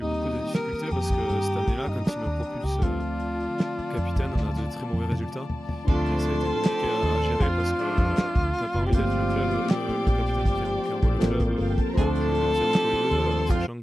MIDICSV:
0, 0, Header, 1, 9, 480
1, 0, Start_track
1, 0, Tempo, 762389
1, 1779, Time_signature, 4, 2, 24, 8
1, 8612, End_track
2, 0, Start_track
2, 0, Title_t, "Tonewheel organ"
2, 0, Program_c, 0, 16
2, 3697, Note_on_c, 0, 81, 56
2, 3698, Note_on_c, 0, 65, 57
2, 3698, Note_on_c, 0, 74, 57
2, 3700, Note_on_c, 0, 84, 68
2, 5600, Note_off_c, 0, 81, 0
2, 5601, Note_off_c, 0, 74, 0
2, 5602, Note_off_c, 0, 84, 0
2, 5620, Note_on_c, 0, 81, 65
2, 5621, Note_on_c, 0, 72, 64
2, 5621, Note_on_c, 0, 79, 74
2, 7511, Note_off_c, 0, 65, 0
2, 7519, Note_off_c, 0, 72, 0
2, 7519, Note_off_c, 0, 79, 0
2, 7530, Note_on_c, 0, 74, 63
2, 7530, Note_on_c, 0, 84, 73
2, 7533, Note_on_c, 0, 65, 65
2, 8612, Note_off_c, 0, 65, 0
2, 8612, Note_off_c, 0, 74, 0
2, 8612, Note_off_c, 0, 81, 0
2, 8612, Note_off_c, 0, 84, 0
2, 8612, End_track
3, 0, Start_track
3, 0, Title_t, "String section"
3, 0, Program_c, 1, 48
3, 0, Note_on_c, 1, 67, 64
3, 0, Note_on_c, 1, 82, 79
3, 0, Note_on_c, 1, 87, 69
3, 1753, Note_off_c, 1, 82, 0
3, 1754, Note_off_c, 1, 67, 0
3, 1754, Note_off_c, 1, 87, 0
3, 1776, Note_on_c, 1, 74, 72
3, 1777, Note_on_c, 1, 81, 81
3, 1779, Note_on_c, 1, 65, 61
3, 3677, Note_off_c, 1, 74, 0
3, 3677, Note_off_c, 1, 81, 0
3, 3678, Note_off_c, 1, 65, 0
3, 3702, Note_on_c, 1, 84, 97
3, 3705, Note_on_c, 1, 72, 77
3, 5357, Note_off_c, 1, 84, 0
3, 5359, Note_off_c, 1, 72, 0
3, 5620, Note_on_c, 1, 86, 97
3, 5622, Note_on_c, 1, 74, 92
3, 7225, Note_off_c, 1, 86, 0
3, 7226, Note_off_c, 1, 74, 0
3, 7300, Note_on_c, 1, 65, 58
3, 7301, Note_on_c, 1, 77, 67
3, 7360, Note_off_c, 1, 65, 0
3, 7360, Note_off_c, 1, 77, 0
3, 7363, Note_on_c, 1, 67, 65
3, 7363, Note_on_c, 1, 79, 70
3, 7421, Note_off_c, 1, 67, 0
3, 7421, Note_off_c, 1, 79, 0
3, 7423, Note_on_c, 1, 81, 79
3, 7425, Note_on_c, 1, 69, 65
3, 7481, Note_off_c, 1, 81, 0
3, 7482, Note_off_c, 1, 69, 0
3, 7484, Note_on_c, 1, 70, 89
3, 7485, Note_on_c, 1, 82, 91
3, 7542, Note_off_c, 1, 70, 0
3, 7542, Note_off_c, 1, 82, 0
3, 7543, Note_on_c, 1, 72, 84
3, 7543, Note_on_c, 1, 84, 102
3, 8612, Note_off_c, 1, 72, 0
3, 8612, Note_off_c, 1, 84, 0
3, 8612, End_track
4, 0, Start_track
4, 0, Title_t, "Tenor saxophone"
4, 0, Program_c, 2, 66
4, 0, Note_on_c, 2, 63, 90
4, 317, Note_off_c, 2, 63, 0
4, 345, Note_on_c, 2, 70, 84
4, 584, Note_on_c, 2, 67, 92
4, 593, Note_off_c, 2, 70, 0
4, 1189, Note_on_c, 2, 63, 71
4, 1199, Note_off_c, 2, 67, 0
4, 1302, Note_off_c, 2, 63, 0
4, 1306, Note_on_c, 2, 62, 70
4, 1666, Note_on_c, 2, 67, 72
4, 1676, Note_off_c, 2, 62, 0
4, 1782, Note_on_c, 2, 65, 82
4, 1792, Note_off_c, 2, 67, 0
4, 3224, Note_off_c, 2, 65, 0
4, 3711, Note_on_c, 2, 69, 106
4, 4675, Note_on_c, 2, 65, 95
4, 4684, Note_off_c, 2, 69, 0
4, 5578, Note_off_c, 2, 65, 0
4, 5582, Note_on_c, 2, 67, 64
4, 5633, Note_on_c, 2, 65, 93
4, 5642, Note_off_c, 2, 67, 0
4, 6106, Note_on_c, 2, 67, 83
4, 6116, Note_off_c, 2, 65, 0
4, 7302, Note_off_c, 2, 67, 0
4, 7545, Note_on_c, 2, 69, 127
4, 8502, Note_on_c, 2, 65, 96
4, 8512, Note_off_c, 2, 69, 0
4, 8612, Note_off_c, 2, 65, 0
4, 8612, End_track
5, 0, Start_track
5, 0, Title_t, "Horn section"
5, 0, Program_c, 3, 61
5, 3702, Note_on_c, 3, 53, 84
5, 3703, Note_on_c, 3, 57, 91
5, 3703, Note_on_c, 3, 62, 95
5, 4041, Note_off_c, 3, 53, 0
5, 4042, Note_off_c, 3, 57, 0
5, 4042, Note_off_c, 3, 62, 0
5, 4064, Note_on_c, 3, 60, 65
5, 4065, Note_on_c, 3, 62, 64
5, 4065, Note_on_c, 3, 65, 66
5, 4160, Note_off_c, 3, 60, 0
5, 4160, Note_off_c, 3, 62, 0
5, 4160, Note_off_c, 3, 65, 0
5, 4181, Note_on_c, 3, 60, 70
5, 4181, Note_on_c, 3, 67, 76
5, 4182, Note_on_c, 3, 63, 70
5, 4374, Note_off_c, 3, 60, 0
5, 4374, Note_off_c, 3, 67, 0
5, 4375, Note_off_c, 3, 63, 0
5, 4420, Note_on_c, 3, 69, 85
5, 4421, Note_on_c, 3, 65, 92
5, 4422, Note_on_c, 3, 62, 80
5, 4614, Note_off_c, 3, 62, 0
5, 4614, Note_off_c, 3, 65, 0
5, 4614, Note_off_c, 3, 69, 0
5, 4660, Note_on_c, 3, 62, 77
5, 4661, Note_on_c, 3, 60, 79
5, 4662, Note_on_c, 3, 65, 89
5, 4853, Note_off_c, 3, 62, 0
5, 4854, Note_off_c, 3, 60, 0
5, 4854, Note_off_c, 3, 65, 0
5, 4901, Note_on_c, 3, 53, 83
5, 4902, Note_on_c, 3, 57, 85
5, 4902, Note_on_c, 3, 62, 89
5, 5357, Note_off_c, 3, 53, 0
5, 5357, Note_off_c, 3, 57, 0
5, 5357, Note_off_c, 3, 62, 0
5, 7536, Note_on_c, 3, 62, 101
5, 7537, Note_on_c, 3, 57, 93
5, 7538, Note_on_c, 3, 53, 94
5, 7875, Note_off_c, 3, 62, 0
5, 7876, Note_off_c, 3, 53, 0
5, 7876, Note_off_c, 3, 57, 0
5, 7895, Note_on_c, 3, 62, 69
5, 7895, Note_on_c, 3, 65, 79
5, 7896, Note_on_c, 3, 60, 67
5, 7992, Note_off_c, 3, 62, 0
5, 7992, Note_off_c, 3, 65, 0
5, 7993, Note_off_c, 3, 60, 0
5, 8014, Note_on_c, 3, 60, 73
5, 8015, Note_on_c, 3, 63, 79
5, 8015, Note_on_c, 3, 67, 88
5, 8207, Note_off_c, 3, 60, 0
5, 8208, Note_off_c, 3, 63, 0
5, 8208, Note_off_c, 3, 67, 0
5, 8254, Note_on_c, 3, 62, 77
5, 8255, Note_on_c, 3, 65, 87
5, 8256, Note_on_c, 3, 69, 102
5, 8447, Note_off_c, 3, 62, 0
5, 8448, Note_off_c, 3, 65, 0
5, 8448, Note_off_c, 3, 69, 0
5, 8493, Note_on_c, 3, 60, 77
5, 8493, Note_on_c, 3, 62, 77
5, 8494, Note_on_c, 3, 65, 91
5, 8612, Note_off_c, 3, 60, 0
5, 8612, Note_off_c, 3, 62, 0
5, 8612, Note_off_c, 3, 65, 0
5, 8612, End_track
6, 0, Start_track
6, 0, Title_t, "Tine electric piano"
6, 0, Program_c, 4, 4
6, 0, Control_c, 4, 64, 127
6, 0, Note_on_c, 4, 51, 55
6, 0, Note_on_c, 4, 55, 44
6, 0, Note_on_c, 4, 58, 47
6, 0, Note_on_c, 4, 60, 44
6, 0, Note_on_c, 4, 67, 58
6, 1743, Note_off_c, 4, 51, 0
6, 1749, Note_off_c, 4, 55, 0
6, 1752, Note_on_c, 4, 50, 47
6, 1754, Note_off_c, 4, 58, 0
6, 1760, Note_off_c, 4, 60, 0
6, 1764, Note_on_c, 4, 53, 47
6, 1767, Note_off_c, 4, 67, 0
6, 1775, Note_on_c, 4, 57, 52
6, 1786, Note_on_c, 4, 60, 49
6, 1788, Control_c, 4, 64, 0
6, 1797, Note_on_c, 4, 65, 51
6, 1911, Control_c, 4, 64, 127
6, 3665, Note_off_c, 4, 50, 0
6, 3670, Note_off_c, 4, 53, 0
6, 3676, Note_off_c, 4, 57, 0
6, 3682, Note_off_c, 4, 60, 0
6, 3682, Note_on_c, 4, 62, 56
6, 3687, Note_off_c, 4, 65, 0
6, 3691, Note_on_c, 4, 53, 49
6, 3704, Note_on_c, 4, 57, 52
6, 3712, Control_c, 4, 64, 0
6, 3715, Note_on_c, 4, 60, 53
6, 3726, Note_on_c, 4, 65, 63
6, 3817, Control_c, 4, 64, 127
6, 5587, Note_off_c, 4, 62, 0
6, 5592, Note_off_c, 4, 53, 0
6, 5598, Note_off_c, 4, 57, 0
6, 5600, Note_on_c, 4, 53, 65
6, 5603, Note_off_c, 4, 60, 0
6, 5609, Note_off_c, 4, 65, 0
6, 5611, Note_on_c, 4, 57, 58
6, 5622, Note_on_c, 4, 58, 55
6, 5631, Control_c, 4, 64, 0
6, 5633, Note_on_c, 4, 60, 55
6, 5645, Note_on_c, 4, 67, 67
6, 5738, Control_c, 4, 64, 127
6, 7024, Note_off_c, 4, 53, 0
6, 7029, Note_off_c, 4, 57, 0
6, 7035, Note_off_c, 4, 58, 0
6, 7040, Note_off_c, 4, 60, 0
6, 7043, Note_on_c, 4, 53, 66
6, 7046, Note_off_c, 4, 67, 0
6, 7049, Note_on_c, 4, 69, 55
6, 7054, Note_on_c, 4, 58, 57
6, 7062, Note_on_c, 4, 60, 56
6, 7066, Note_on_c, 4, 70, 63
6, 7509, Note_off_c, 4, 53, 0
6, 7517, Note_on_c, 4, 53, 63
6, 7526, Note_on_c, 4, 57, 55
6, 7531, Note_off_c, 4, 60, 0
6, 7534, Note_off_c, 4, 69, 0
6, 7536, Note_off_c, 4, 58, 0
6, 7538, Note_on_c, 4, 60, 53
6, 7542, Note_off_c, 4, 70, 0
6, 7549, Control_c, 4, 64, 0
6, 7549, Note_on_c, 4, 62, 57
6, 7561, Note_on_c, 4, 69, 63
6, 7663, Control_c, 4, 64, 127
6, 8612, Note_off_c, 4, 53, 0
6, 8612, Note_off_c, 4, 57, 0
6, 8612, Note_off_c, 4, 60, 0
6, 8612, Note_off_c, 4, 62, 0
6, 8612, Note_off_c, 4, 69, 0
6, 8612, End_track
7, 0, Start_track
7, 0, Title_t, "Fingered electric bass"
7, 0, Program_c, 5, 33
7, 0, Note_on_c, 5, 39, 78
7, 250, Note_off_c, 5, 39, 0
7, 577, Note_on_c, 5, 41, 76
7, 774, Note_off_c, 5, 41, 0
7, 817, Note_on_c, 5, 43, 95
7, 1015, Note_off_c, 5, 43, 0
7, 1177, Note_on_c, 5, 43, 67
7, 1276, Note_off_c, 5, 43, 0
7, 1422, Note_on_c, 5, 39, 73
7, 1519, Note_off_c, 5, 39, 0
7, 1660, Note_on_c, 5, 37, 82
7, 1759, Note_off_c, 5, 37, 0
7, 1777, Note_on_c, 5, 38, 82
7, 2175, Note_off_c, 5, 38, 0
7, 2503, Note_on_c, 5, 41, 75
7, 2701, Note_off_c, 5, 41, 0
7, 2742, Note_on_c, 5, 38, 84
7, 2940, Note_off_c, 5, 38, 0
7, 3102, Note_on_c, 5, 41, 59
7, 3300, Note_off_c, 5, 41, 0
7, 3703, Note_on_c, 5, 38, 98
7, 4099, Note_off_c, 5, 38, 0
7, 4425, Note_on_c, 5, 39, 93
7, 4622, Note_off_c, 5, 39, 0
7, 4663, Note_on_c, 5, 41, 97
7, 4861, Note_off_c, 5, 41, 0
7, 5026, Note_on_c, 5, 41, 66
7, 5124, Note_off_c, 5, 41, 0
7, 5262, Note_on_c, 5, 38, 90
7, 5361, Note_off_c, 5, 38, 0
7, 5504, Note_on_c, 5, 30, 86
7, 5602, Note_off_c, 5, 30, 0
7, 5623, Note_on_c, 5, 31, 98
7, 6018, Note_off_c, 5, 31, 0
7, 6341, Note_on_c, 5, 34, 84
7, 6583, Note_off_c, 5, 34, 0
7, 6583, Note_on_c, 5, 31, 97
7, 6780, Note_off_c, 5, 31, 0
7, 6943, Note_on_c, 5, 34, 80
7, 7040, Note_off_c, 5, 34, 0
7, 7059, Note_on_c, 5, 33, 88
7, 7257, Note_off_c, 5, 33, 0
7, 7297, Note_on_c, 5, 31, 82
7, 7397, Note_off_c, 5, 31, 0
7, 7539, Note_on_c, 5, 38, 106
7, 7934, Note_off_c, 5, 38, 0
7, 8256, Note_on_c, 5, 39, 91
7, 8500, Note_off_c, 5, 39, 0
7, 8500, Note_on_c, 5, 41, 92
7, 8612, Note_off_c, 5, 41, 0
7, 8612, End_track
8, 0, Start_track
8, 0, Title_t, "Muted fingered electric bass strokes"
8, 456, Note_on_c, 9, 29, 43
8, 519, Note_off_c, 9, 29, 0
8, 1298, Note_on_c, 9, 29, 37
8, 1361, Note_off_c, 9, 29, 0
8, 2384, Note_on_c, 9, 29, 41
8, 2447, Note_off_c, 9, 29, 0
8, 4306, Note_on_c, 9, 29, 42
8, 4369, Note_off_c, 9, 29, 0
8, 5148, Note_on_c, 9, 29, 45
8, 5211, Note_off_c, 9, 29, 0
8, 6224, Note_on_c, 9, 29, 45
8, 6287, Note_off_c, 9, 29, 0
8, 8140, Note_on_c, 9, 29, 46
8, 8203, Note_off_c, 9, 29, 0
8, 8612, End_track
9, 0, Start_track
9, 0, Title_t, "Drums"
9, 89, Note_on_c, 9, 42, 50
9, 151, Note_off_c, 9, 42, 0
9, 220, Note_on_c, 9, 42, 44
9, 283, Note_off_c, 9, 42, 0
9, 332, Note_on_c, 9, 42, 83
9, 344, Note_on_c, 9, 38, 99
9, 395, Note_off_c, 9, 42, 0
9, 407, Note_off_c, 9, 38, 0
9, 458, Note_on_c, 9, 42, 38
9, 521, Note_off_c, 9, 42, 0
9, 573, Note_on_c, 9, 42, 58
9, 636, Note_off_c, 9, 42, 0
9, 693, Note_on_c, 9, 42, 46
9, 694, Note_on_c, 9, 36, 79
9, 702, Note_on_c, 9, 38, 26
9, 756, Note_off_c, 9, 42, 0
9, 757, Note_off_c, 9, 36, 0
9, 765, Note_off_c, 9, 38, 0
9, 814, Note_on_c, 9, 42, 71
9, 877, Note_off_c, 9, 42, 0
9, 935, Note_on_c, 9, 42, 54
9, 998, Note_off_c, 9, 42, 0
9, 1054, Note_on_c, 9, 42, 54
9, 1055, Note_on_c, 9, 36, 82
9, 1117, Note_off_c, 9, 42, 0
9, 1118, Note_off_c, 9, 36, 0
9, 1170, Note_on_c, 9, 42, 42
9, 1233, Note_off_c, 9, 42, 0
9, 1289, Note_on_c, 9, 42, 68
9, 1303, Note_on_c, 9, 38, 109
9, 1352, Note_off_c, 9, 42, 0
9, 1366, Note_off_c, 9, 38, 0
9, 1411, Note_on_c, 9, 42, 47
9, 1474, Note_off_c, 9, 42, 0
9, 1528, Note_on_c, 9, 42, 66
9, 1591, Note_off_c, 9, 42, 0
9, 1647, Note_on_c, 9, 42, 40
9, 1710, Note_off_c, 9, 42, 0
9, 1774, Note_on_c, 9, 42, 79
9, 1775, Note_on_c, 9, 36, 100
9, 1837, Note_off_c, 9, 42, 0
9, 1838, Note_off_c, 9, 36, 0
9, 1891, Note_on_c, 9, 42, 50
9, 1954, Note_off_c, 9, 42, 0
9, 2012, Note_on_c, 9, 42, 53
9, 2075, Note_off_c, 9, 42, 0
9, 2143, Note_on_c, 9, 42, 42
9, 2206, Note_off_c, 9, 42, 0
9, 2255, Note_on_c, 9, 42, 76
9, 2268, Note_on_c, 9, 38, 98
9, 2318, Note_off_c, 9, 42, 0
9, 2330, Note_off_c, 9, 38, 0
9, 2384, Note_on_c, 9, 42, 39
9, 2447, Note_off_c, 9, 42, 0
9, 2498, Note_on_c, 9, 42, 57
9, 2561, Note_off_c, 9, 42, 0
9, 2620, Note_on_c, 9, 36, 82
9, 2620, Note_on_c, 9, 42, 47
9, 2683, Note_off_c, 9, 36, 0
9, 2683, Note_off_c, 9, 42, 0
9, 2740, Note_on_c, 9, 36, 71
9, 2751, Note_on_c, 9, 38, 46
9, 2803, Note_off_c, 9, 36, 0
9, 2814, Note_off_c, 9, 38, 0
9, 2871, Note_on_c, 9, 38, 47
9, 2934, Note_off_c, 9, 38, 0
9, 3102, Note_on_c, 9, 48, 50
9, 3165, Note_off_c, 9, 48, 0
9, 3222, Note_on_c, 9, 47, 80
9, 3285, Note_off_c, 9, 47, 0
9, 3460, Note_on_c, 9, 43, 68
9, 3523, Note_off_c, 9, 43, 0
9, 3581, Note_on_c, 9, 43, 72
9, 3644, Note_off_c, 9, 43, 0
9, 3700, Note_on_c, 9, 49, 89
9, 3702, Note_on_c, 9, 36, 106
9, 3763, Note_off_c, 9, 49, 0
9, 3765, Note_off_c, 9, 36, 0
9, 3815, Note_on_c, 9, 42, 57
9, 3878, Note_off_c, 9, 42, 0
9, 3937, Note_on_c, 9, 42, 57
9, 4000, Note_off_c, 9, 42, 0
9, 4066, Note_on_c, 9, 42, 46
9, 4129, Note_off_c, 9, 42, 0
9, 4179, Note_on_c, 9, 42, 89
9, 4184, Note_on_c, 9, 39, 67
9, 4191, Note_on_c, 9, 38, 109
9, 4242, Note_off_c, 9, 42, 0
9, 4247, Note_off_c, 9, 39, 0
9, 4254, Note_off_c, 9, 38, 0
9, 4304, Note_on_c, 9, 42, 41
9, 4367, Note_off_c, 9, 42, 0
9, 4422, Note_on_c, 9, 42, 70
9, 4485, Note_off_c, 9, 42, 0
9, 4541, Note_on_c, 9, 42, 52
9, 4604, Note_off_c, 9, 42, 0
9, 4662, Note_on_c, 9, 36, 84
9, 4663, Note_on_c, 9, 42, 82
9, 4725, Note_off_c, 9, 36, 0
9, 4726, Note_off_c, 9, 42, 0
9, 4784, Note_on_c, 9, 42, 56
9, 4847, Note_off_c, 9, 42, 0
9, 4904, Note_on_c, 9, 42, 62
9, 4967, Note_off_c, 9, 42, 0
9, 5019, Note_on_c, 9, 42, 47
9, 5024, Note_on_c, 9, 36, 95
9, 5082, Note_off_c, 9, 42, 0
9, 5087, Note_off_c, 9, 36, 0
9, 5137, Note_on_c, 9, 42, 83
9, 5149, Note_on_c, 9, 39, 74
9, 5151, Note_on_c, 9, 38, 118
9, 5200, Note_off_c, 9, 42, 0
9, 5212, Note_off_c, 9, 39, 0
9, 5214, Note_off_c, 9, 38, 0
9, 5257, Note_on_c, 9, 42, 51
9, 5261, Note_on_c, 9, 36, 94
9, 5320, Note_off_c, 9, 42, 0
9, 5324, Note_off_c, 9, 36, 0
9, 5374, Note_on_c, 9, 46, 65
9, 5437, Note_off_c, 9, 46, 0
9, 5496, Note_on_c, 9, 42, 46
9, 5559, Note_off_c, 9, 42, 0
9, 5619, Note_on_c, 9, 42, 96
9, 5621, Note_on_c, 9, 36, 103
9, 5682, Note_off_c, 9, 42, 0
9, 5684, Note_off_c, 9, 36, 0
9, 5735, Note_on_c, 9, 42, 56
9, 5798, Note_off_c, 9, 42, 0
9, 5857, Note_on_c, 9, 42, 61
9, 5920, Note_off_c, 9, 42, 0
9, 5987, Note_on_c, 9, 42, 49
9, 6050, Note_off_c, 9, 42, 0
9, 6100, Note_on_c, 9, 42, 86
9, 6102, Note_on_c, 9, 39, 69
9, 6112, Note_on_c, 9, 38, 112
9, 6162, Note_off_c, 9, 42, 0
9, 6165, Note_off_c, 9, 39, 0
9, 6175, Note_off_c, 9, 38, 0
9, 6226, Note_on_c, 9, 42, 44
9, 6289, Note_off_c, 9, 42, 0
9, 6339, Note_on_c, 9, 36, 87
9, 6340, Note_on_c, 9, 42, 65
9, 6402, Note_off_c, 9, 36, 0
9, 6403, Note_off_c, 9, 42, 0
9, 6462, Note_on_c, 9, 42, 51
9, 6525, Note_off_c, 9, 42, 0
9, 6582, Note_on_c, 9, 36, 80
9, 6585, Note_on_c, 9, 42, 73
9, 6645, Note_off_c, 9, 36, 0
9, 6648, Note_off_c, 9, 42, 0
9, 6706, Note_on_c, 9, 42, 58
9, 6769, Note_off_c, 9, 42, 0
9, 6822, Note_on_c, 9, 42, 71
9, 6885, Note_off_c, 9, 42, 0
9, 6939, Note_on_c, 9, 42, 45
9, 6942, Note_on_c, 9, 36, 89
9, 7002, Note_off_c, 9, 42, 0
9, 7005, Note_off_c, 9, 36, 0
9, 7054, Note_on_c, 9, 42, 83
9, 7064, Note_on_c, 9, 39, 77
9, 7069, Note_on_c, 9, 38, 117
9, 7117, Note_off_c, 9, 42, 0
9, 7127, Note_off_c, 9, 39, 0
9, 7132, Note_off_c, 9, 38, 0
9, 7175, Note_on_c, 9, 42, 54
9, 7178, Note_on_c, 9, 36, 96
9, 7238, Note_off_c, 9, 42, 0
9, 7241, Note_off_c, 9, 36, 0
9, 7292, Note_on_c, 9, 46, 71
9, 7354, Note_off_c, 9, 46, 0
9, 7415, Note_on_c, 9, 42, 41
9, 7416, Note_on_c, 9, 36, 91
9, 7478, Note_off_c, 9, 42, 0
9, 7479, Note_off_c, 9, 36, 0
9, 7539, Note_on_c, 9, 36, 108
9, 7539, Note_on_c, 9, 42, 89
9, 7602, Note_off_c, 9, 36, 0
9, 7602, Note_off_c, 9, 42, 0
9, 7652, Note_on_c, 9, 42, 59
9, 7715, Note_off_c, 9, 42, 0
9, 7774, Note_on_c, 9, 42, 63
9, 7837, Note_off_c, 9, 42, 0
9, 7903, Note_on_c, 9, 42, 50
9, 7966, Note_off_c, 9, 42, 0
9, 8015, Note_on_c, 9, 42, 92
9, 8022, Note_on_c, 9, 39, 70
9, 8028, Note_on_c, 9, 38, 120
9, 8078, Note_off_c, 9, 42, 0
9, 8085, Note_off_c, 9, 39, 0
9, 8090, Note_off_c, 9, 38, 0
9, 8141, Note_on_c, 9, 42, 42
9, 8204, Note_off_c, 9, 42, 0
9, 8257, Note_on_c, 9, 42, 66
9, 8320, Note_off_c, 9, 42, 0
9, 8378, Note_on_c, 9, 42, 53
9, 8441, Note_off_c, 9, 42, 0
9, 8498, Note_on_c, 9, 36, 83
9, 8500, Note_on_c, 9, 42, 83
9, 8561, Note_off_c, 9, 36, 0
9, 8563, Note_off_c, 9, 42, 0
9, 8612, End_track
0, 0, End_of_file